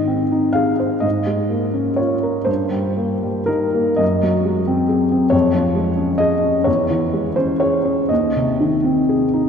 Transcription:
0.00 0.97 G#2 soft
0.00 0.23 D#3 soft
0.00 0.55 D#5 medium
0.08 0.47 C4 soft
0.32 0.71 D#4 soft
0.53 0.94 G#4 soft
0.53 1.02 F5 medium
0.80 1.04 C5 soft
1.00 2.43 G#2 soft
1.00 1.97 D#5 medium
1.26 1.65 G#3 soft
1.50 1.89 A#3 soft
1.74 2.13 C#4 soft
1.96 2.38 F4 soft
1.96 2.46 C#5 soft
2.23 2.48 A#4 soft
2.45 3.96 G2 soft
2.45 3.49 C5 soft
2.71 3.13 G3 soft
2.97 3.39 A#3 soft
3.23 3.66 G3 soft
3.46 3.90 D#4 soft
3.46 3.99 A#4 medium
3.75 4.00 A#3 soft
3.96 5.28 F#2 soft
3.96 5.31 D#5 medium
4.23 4.59 F#3 soft
4.45 4.81 G#3 soft
4.67 5.03 C4 soft
4.89 5.24 G#4 soft
5.12 5.33 C4 soft
5.30 6.63 F2 soft
5.30 6.19 C#5 medium
5.55 5.90 F3 soft
5.75 6.11 G#3 soft
5.97 6.34 C#4 soft
6.18 6.57 G#4 soft
6.18 6.66 D#5 medium
6.43 6.67 C#4 soft
6.64 8.06 E2 soft
6.64 7.36 C#5 medium
6.90 7.28 E3 soft
7.13 7.52 G#3 soft
7.36 7.76 C#4 soft
7.36 7.61 C5 medium
7.60 8.01 G#4 soft
7.60 8.09 C#5 medium
7.85 8.10 C#4 soft
8.09 9.49 D#2 soft
8.09 9.49 D#5 soft
8.36 8.75 C3 soft
8.60 9.00 D#3 soft
8.84 9.24 C4 soft
9.09 9.49 G#4 soft
9.34 9.49 D#4 soft

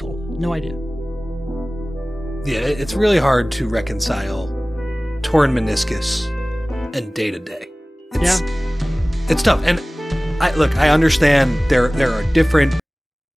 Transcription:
0.00 2.91 E1 medium
0.00 6.85 E3 medium
0.00 0.27 B3 medium
0.00 0.29 D4 medium
0.00 6.85 E4 medium
0.00 0.31 G4 medium
0.00 6.85 G4 medium
0.00 0.46 G4 medium
0.28 1.42 B3 medium
0.28 1.44 D4 medium
0.28 0.50 E4 medium
0.36 1.46 G4 medium
0.51 0.94 B4 medium
0.98 1.14 G4 medium
0.98 1.43 B4 medium
1.16 1.28 B4 medium
1.30 1.47 B4 medium
1.47 1.62 B3 medium
1.47 1.63 D4 medium
1.47 1.61 E4 medium
1.47 1.64 E4 medium
1.47 1.92 B4 medium
1.62 1.80 E4 medium
1.80 1.94 D4 medium
1.95 2.13 B4 medium
1.95 2.82 D5 medium
2.28 2.92 G4 medium
2.89 6.84 A1 medium
2.89 4.03 A3 medium
2.89 4.05 C4 medium
2.89 3.11 E4 medium
2.93 4.07 G4 medium
2.93 3.53 C5 medium
3.57 3.75 G4 medium
3.76 3.89 B4 medium
3.91 4.07 B4 medium
4.05 5.49 B3 medium
4.05 5.50 C4 medium
4.09 4.22 E4 medium
4.09 5.52 G4 medium
4.24 4.41 E4 medium
4.42 4.55 D4 medium
4.56 4.74 B4 medium
4.75 5.17 B4 medium
4.88 5.52 G4 medium
5.22 5.67 A4 medium
5.51 6.64 A3 medium
5.51 6.66 C4 medium
5.51 5.72 E4 medium
5.58 6.68 G4 medium
5.73 6.15 C5 medium
6.19 6.36 G4 medium
6.19 6.65 C5 medium
6.38 6.50 B4 medium
6.51 6.68 B4 medium
6.69 6.84 B3 medium
6.69 6.85 C4 medium
6.69 6.83 E4 medium
6.69 6.86 E4 medium
6.69 6.84 A4 medium
6.84 7.02 E4 medium
7.03 7.16 D4 medium
7.17 7.35 B4 medium
7.50 8.14 G4 medium
8.11 9.75 E1 loud
8.11 12.80 E3 medium
8.11 9.25 B3 medium
8.11 9.27 D4 medium
8.11 12.80 E4 medium
8.11 12.80 A4 medium
8.11 8.75 B4 loud
8.11 kick loud
8.11 ride medium
8.19 9.29 G4 medium
8.33 ride soft
8.47 ride medium
8.80 snare loud
8.80 ride medium
8.99 kick loud
9.13 ride medium
9.28 10.71 B3 medium
9.28 10.72 D4 medium
9.35 10.74 G4 loud
9.45 kick loud
9.45 ride medium
9.77 ride medium
9.97 10.39 A4 loud
10.10 10.58 E1 medium
10.10 snare loud
10.10 ride medium
10.30 snare medium
10.43 10.89 G4 loud
10.43 ride medium
10.62 10.74 B1 medium
10.73 11.71 E1 medium
10.73 11.86 B3 medium
10.73 11.88 D4 medium
10.73 kick loud
10.73 ride medium
10.81 11.90 G4 medium
10.94 11.37 B4 medium
10.94 ride soft
11.08 kick medium
11.08 ride medium
11.28 snare medium
11.41 11.87 B4 medium
11.41 snare loud
11.41 ride medium
11.59 kick loud
11.74 12.36 D1 medium
11.74 ride medium
11.91 12.06 B3 medium
11.91 12.07 D4 medium
11.91 12.08 E4 loud
11.91 12.35 B4 medium
11.91 snare medium
12.06 ride medium
12.25 kick medium
12.39 12.80 B1 medium
12.39 12.80 D5 loud
12.39 ride medium
12.59 snare soft
12.71 snare loud
12.71 ride medium

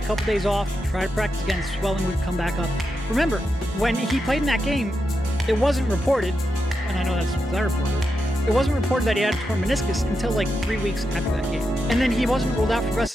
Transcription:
0.00 0.79 F#1 medium
0.00 13.08 C#3 medium
0.00 4.72 E3 medium
0.00 4.72 F#3 medium
0.00 4.72 A3 medium
0.00 4.72 E4 medium
0.00 open hi-hat medium
0.00 shaker soft
0.18 finger snap medium
0.18 kick loud
0.18 shaker medium
0.35 open hi-hat medium
0.52 shaker medium
0.67 open hi-hat medium
0.67 shaker soft
0.84 2.09 F#1 medium
0.84 kick medium
0.84 shaker medium
1.01 open hi-hat medium
1.01 high bongo medium
1.01 shaker soft
1.17 shaker medium
1.33 open hi-hat medium
1.33 shaker medium
1.49 finger snap medium
1.49 kick medium
1.49 shaker medium
1.66 open hi-hat soft
1.66 shaker soft
1.83 shaker medium
1.98 open hi-hat medium
1.98 shaker soft
2.14 3.40 F#1 medium
2.14 kick loud
2.14 shaker soft
2.31 shaker soft
2.48 shaker medium
2.63 open hi-hat medium
2.63 shaker soft
2.80 finger snap loud
2.80 kick loud
2.80 shaker medium
2.96 open hi-hat medium
3.13 shaker medium
3.29 open hi-hat medium
3.29 shaker medium
3.45 3.71 B1 loud
3.45 kick loud
3.45 shaker medium
3.61 open hi-hat medium
3.61 high bongo medium
3.61 shaker soft
3.78 3.91 F#1 medium
3.78 shaker medium
3.94 open hi-hat medium
3.94 shaker medium
4.10 finger snap loud
4.10 kick loud
4.10 shaker medium
4.27 4.70 F#1 medium
4.27 open hi-hat soft
4.27 shaker soft
4.44 shaker medium
4.59 open hi-hat medium
4.59 shaker soft
4.75 6.00 C#2 medium
4.75 9.93 F3 medium
4.75 9.93 G#3 medium
4.75 9.93 B3 medium
4.75 9.93 F4 medium
4.75 kick loud
4.75 shaker soft
4.93 shaker soft
5.09 shaker medium
5.25 open hi-hat medium
5.25 shaker medium
5.40 finger snap medium
5.40 kick loud
5.40 shaker medium
5.56 open hi-hat medium
5.74 shaker medium
5.90 open hi-hat medium
5.90 shaker soft
6.06 7.31 C#2 medium
6.06 kick loud
6.06 shaker medium
6.22 open hi-hat medium
6.22 high bongo medium
6.22 shaker soft
6.39 shaker medium
6.55 open hi-hat medium
6.55 shaker soft
6.71 finger snap medium
6.71 kick loud
6.71 shaker medium
6.87 open hi-hat soft
6.87 shaker soft
7.04 shaker medium
7.21 open hi-hat medium
7.21 shaker soft
7.36 8.61 C#2 loud
7.36 kick loud
7.36 shaker medium
7.53 shaker soft
7.69 shaker medium
7.85 open hi-hat medium
7.85 shaker medium
8.01 finger snap medium
8.01 kick loud
8.01 shaker medium
8.18 open hi-hat medium
8.35 shaker medium
8.51 open hi-hat medium
8.51 shaker soft
8.67 8.93 F2 loud
8.67 kick loud
8.67 shaker medium
8.83 open hi-hat medium
8.83 high bongo medium
8.83 shaker soft
8.99 9.12 C#2 medium
8.99 shaker medium
9.16 open hi-hat medium
9.16 shaker soft
9.32 finger snap medium
9.32 kick loud
9.32 shaker medium
9.48 9.61 F2 medium
9.48 open hi-hat soft
9.48 shaker soft
9.64 9.77 G#1 loud
9.64 shaker medium
9.81 9.94 C#2 medium
9.81 open hi-hat medium
9.81 shaker soft
9.95 11.22 F#1 medium
9.95 13.08 E3 medium
9.95 13.08 F#3 medium
9.95 11.23 A3 medium
9.95 13.08 A3 medium
9.95 11.23 C#4 medium
9.95 11.24 E4 medium
9.95 13.08 E4 medium
9.95 11.24 F#4 medium
9.95 kick loud
9.95 shaker medium
9.99 11.25 C#5 medium
10.15 shaker soft
10.31 shaker medium
10.45 open hi-hat medium
10.45 shaker soft
10.62 finger snap medium
10.62 kick loud
10.62 shaker medium
10.78 open hi-hat medium
10.96 shaker medium
11.11 open hi-hat medium
11.11 shaker medium
11.26 12.53 F#1 medium
11.26 12.53 A3 medium
11.26 12.54 C#4 medium
11.26 12.54 E4 medium
11.26 12.55 F#4 medium
11.26 12.55 D#5 medium
11.26 kick loud
11.26 shaker medium
11.43 open hi-hat medium
11.43 high bongo medium
11.43 shaker soft
11.61 shaker medium
11.76 open hi-hat medium
11.76 shaker soft
11.92 finger snap medium
11.92 kick medium
11.92 shaker medium
12.10 open hi-hat soft
12.10 shaker soft
12.26 shaker medium
12.41 open hi-hat medium
12.41 shaker soft
12.56 13.08 F#1 medium
12.56 13.08 A3 medium
12.56 13.08 C#4 medium
12.56 13.08 E4 medium
12.56 13.08 F#4 medium
12.56 13.08 C#5 medium
12.56 kick loud
12.56 shaker medium
12.75 shaker soft
12.92 shaker medium

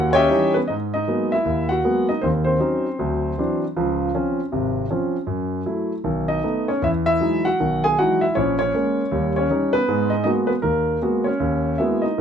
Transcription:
0.00 0.24 D#2 medium
0.00 0.16 F#4 medium
0.11 0.28 C#4 medium
0.11 0.52 G4 medium
0.11 0.55 C#5 loud
0.11 0.13 F#5 medium
0.11 0.52 G5 medium
0.15 0.52 D#5 medium
0.15 0.52 E5 medium
0.30 0.56 E3 medium
0.30 0.56 G3 medium
0.30 0.56 C#4 medium
0.30 0.56 D#4 medium
0.54 0.61 B3 medium
0.54 0.59 B4 medium
0.68 1.03 G#2 medium
0.68 0.75 D#4 medium
0.68 0.73 D#5 medium
0.94 1.31 D#4 medium
0.94 1.30 D#5 medium
1.08 1.34 F#3 soft
1.08 1.34 G#3 soft
1.08 1.34 A#3 soft
1.08 1.34 B3 soft
1.32 1.69 E4 medium
1.32 1.72 E5 medium
1.45 1.79 D#2 medium
1.69 2.06 F#4 medium
1.69 2.05 F#5 medium
1.84 2.10 F#3 soft
1.84 2.10 G#3 soft
1.84 2.10 A#3 soft
1.84 2.10 B3 medium
2.09 2.23 D#4 medium
2.09 2.23 D#5 medium
2.22 2.56 D#2 medium
2.22 2.56 D#3 medium
2.22 2.29 C4 medium
2.22 2.27 C5 medium
2.44 3.38 C4 medium
2.44 3.56 C5 medium
2.60 2.86 F#3 soft
2.60 2.86 C#4 soft
2.60 2.86 D#4 medium
2.99 3.32 D2 medium
2.99 3.32 F#3 medium
3.38 3.63 E3 soft
3.38 3.63 F#3 soft
3.38 3.63 C4 soft
3.38 3.63 D4 medium
3.76 4.08 C#2 medium
3.76 4.08 F3 medium
4.14 4.39 F3 medium
4.14 4.39 C4 soft
4.14 4.39 C#4 medium
4.52 4.85 G#1 medium
4.52 4.84 C3 medium
4.90 5.15 F3 soft
4.90 5.16 C4 soft
4.90 5.15 C#4 medium
5.27 5.60 F#2 medium
5.66 5.91 F#3 soft
5.66 5.92 A3 soft
5.66 5.92 E4 medium
6.04 6.38 B1 medium
6.04 6.38 D#3 medium
6.28 6.42 D#4 medium
6.28 6.69 D#5 medium
6.44 6.70 A3 soft
6.44 6.70 B3 soft
6.44 6.70 D#4 soft
6.68 6.82 C#4 medium
6.68 6.81 C#5 medium
6.82 7.16 E2 medium
6.82 6.89 E4 medium
6.82 6.89 E5 medium
7.06 7.42 E4 medium
7.06 7.46 E5 loud
7.20 7.47 E3 medium
7.20 7.47 F#3 soft
7.20 7.47 G#3 soft
7.20 7.47 D#4 medium
7.45 7.81 F#4 medium
7.45 7.85 F#5 medium
7.60 7.93 B1 medium
7.60 7.93 D#3 medium
7.84 7.97 G#4 medium
7.84 7.98 G#5 medium
7.99 8.24 E3 soft
7.99 8.24 F#3 soft
7.99 8.25 G#3 soft
7.99 8.25 D#4 medium
7.99 8.21 F#4 medium
7.99 8.23 F#5 medium
8.21 8.35 E4 medium
8.21 8.35 E5 medium
8.35 8.69 A#1 medium
8.35 8.59 C#4 medium
8.35 8.57 C#5 medium
8.59 8.74 C#4 medium
8.59 9.32 C#5 medium
8.74 9.00 G#3 soft
8.74 9.00 A#3 soft
8.74 9.00 C#4 medium
9.11 9.45 D#2 medium
9.11 9.45 G3 medium
9.36 9.49 C#4 medium
9.36 9.72 C#5 medium
9.50 9.76 G3 soft
9.50 9.76 C#4 soft
9.50 9.76 D#4 medium
9.73 10.10 B3 medium
9.73 10.13 B4 medium
9.88 10.21 G#2 medium
9.88 10.21 G#3 medium
10.10 10.23 D#4 medium
10.10 10.22 D#5 medium
10.24 10.51 G#3 medium
10.24 10.51 A#3 soft
10.24 10.48 B3 soft
10.24 10.30 D#4 medium
10.24 10.52 F#4 medium
10.24 10.29 D#5 medium
10.47 10.54 B3 medium
10.47 10.52 B4 medium
10.62 10.96 D#2 medium
10.62 10.96 D#3 medium
10.62 10.99 A#3 medium
10.62 10.98 A#4 medium
11.02 11.27 G#3 soft
11.02 11.28 A#3 soft
11.02 11.28 B3 soft
11.02 11.28 F#4 medium
11.24 11.75 C#4 medium
11.24 11.79 C#5 medium
11.40 11.73 D#2 medium
11.78 12.05 G#3 soft
11.78 12.05 A#3 soft
11.78 12.05 B3 soft
11.78 12.02 E4 medium
11.78 12.05 F#4 medium
11.78 12.03 E5 medium
12.02 12.20 D#4 medium
12.02 12.20 D#5 medium

